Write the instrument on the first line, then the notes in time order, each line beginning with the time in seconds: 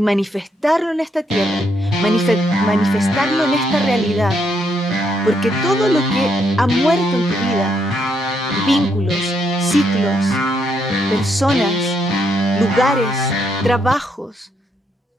distorted electric guitar
1.31 G2
1.61 G2
1.92 F3
2.51 G2
3.12 C3
3.70 G2
4.02 G2
4.30 F3
4.90 G2
5.51 C3
6.10 G2
6.40 G2
6.70 F3
7.30 G2
7.90 C3
8.51 G2
8.80 G2
9.10 F3
9.70 G2
10.30 C3
10.90 G2
11.20 G2
11.49 F3
12.09 G2
12.69 C3
13.30 G2
13.61 G2
13.91 F3